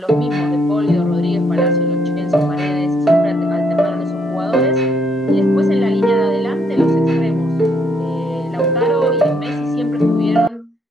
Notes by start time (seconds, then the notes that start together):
0.09 D3 A4
0.88 F3 D4
1.58 C5
2.33 D3 D5
3.07 F3 D4 E5
3.78 D5
4.53 C3 C5
5.28 G3 D4
6.02 A#4
6.77 C3 E3 C4 E4 A#4
7.59 A4
8.59 C5
8.81 A#4
9.02 C5
9.21 D3 D5
10.00 F3 A3 D4
10.35 F5